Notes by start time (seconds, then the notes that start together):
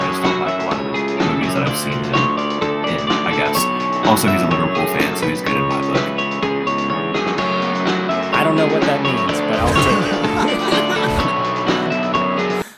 Already playing: F#2 F#3 A3 C#4 E4 C#5
0.01 closed hi-hat
0.12 closed hi-hat
0.22 F#3 E4 F#4, snare, closed hi-hat
0.46 F#2 C#4 E5, closed hi-hat
0.60 closed hi-hat
0.70 C#2 C#5, kick, closed hi-hat
0.93 C#3 A3 G#4, closed hi-hat
1.08 closed hi-hat
1.17 C#4 A4, snare, closed hi-hat
1.41 F#2 E4 C#5, kick, closed hi-hat
1.55 closed hi-hat
1.66 D2 D3 A3 D4 F4 D5, kick, closed hi-hat
1.89 F4, closed hi-hat
2.03 closed hi-hat
2.12 A3 F4 C#5, snare, closed hi-hat
2.37 F4 D5, closed hi-hat
2.50 closed hi-hat
2.61 D2 A4, kick, closed hi-hat
2.83 A2 D4 D5, closed hi-hat
2.98 closed hi-hat
3.07 F4 D5, snare, closed hi-hat
3.22 snare
3.31 D2 E4 A4, kick, closed hi-hat
3.45 closed hi-hat
3.55 B1 B2 D3 A3 C#4 E4 C#5, kick, closed hi-hat
3.80 C#4, closed hi-hat
3.92 closed hi-hat
4.03 D3 E4 F#4, snare, closed hi-hat
4.26 B1 B3 E5, closed hi-hat
4.39 C#4, closed hi-hat
4.51 F#2 C#5, kick, closed hi-hat
4.75 F#2 A3 G#4, closed hi-hat
4.87 closed hi-hat
4.97 A2 A4, snare, closed hi-hat
5.12 snare
5.21 B1 B2 B4, kick, closed hi-hat
5.35 closed hi-hat
5.44 C#2 C#3 C#5, kick, closed hi-hat
5.70 C#4, closed hi-hat
5.82 closed hi-hat
5.93 E3 E4 B4, snare, closed hi-hat
6.16 B3 C#5, closed hi-hat
6.26 C#4
6.31 closed hi-hat
6.42 C#2 G#4, kick, closed hi-hat
6.63 C#2 G#2 B3
6.67 C#5, closed hi-hat
6.78 closed hi-hat
6.88 E2 D3 C#5, high tom
7.12 F#2 E3 G#4, snare
7.26 snare
7.35 F#2 C#3 F#3 A3 C#4 C#5, kick, closed hi-hat, crash
7.60 F#3 A3 B3 C#4, closed hi-hat
7.73 C#4, closed hi-hat
7.84 C#3 F#3 A3 C#4 E4 F#4, snare, closed hi-hat
8.09 F#2 B3 E5, closed hi-hat
8.21 C#4, closed hi-hat
8.33 C#2 C#5, kick, closed hi-hat
8.56 C#3 F#3 A3 C#4 G#4, closed hi-hat
8.70 closed hi-hat
8.80 F#2 C#3 F#3 A3 C#4 A4, snare, closed hi-hat
9.04 F#2 F#3 A3 C#4 E4 C#5, kick, closed hi-hat
9.17 closed hi-hat
9.28 D2 D3 F3 A3 D4 D5, kick, closed hi-hat
9.51 F3 A3 D4 F4, closed hi-hat
9.66 closed hi-hat
9.76 D3 F3 A3 D4 F4 C#5, snare, closed hi-hat
10.00 F4 D5, closed hi-hat
10.13 closed hi-hat
10.24 D2 A4, kick, closed hi-hat
10.47 A2 F3 A3 D4 D5, closed hi-hat
10.59 closed hi-hat
10.70 D3 F3 A3 D4 F4 D5, snare, closed hi-hat
10.85 snare
10.96 D2 F3 A3 D4 E4 A4, kick, closed hi-hat
11.08 closed hi-hat
11.18 B1 B2 D3 F#3 A3 B3 C#4 D4 E4 C#5, kick, closed hi-hat
11.42 F#3 B3 D4, closed hi-hat
11.56 closed hi-hat
11.65 B2 D3 F#3 B3 D4 E4 F#4, snare, closed hi-hat
11.90 B1 E5, closed hi-hat
12.03 closed hi-hat
12.14 F#2 C#5, kick, closed hi-hat
12.37 F#2 F#3 A3 B3 D4 G#4, closed hi-hat
12.50 closed hi-hat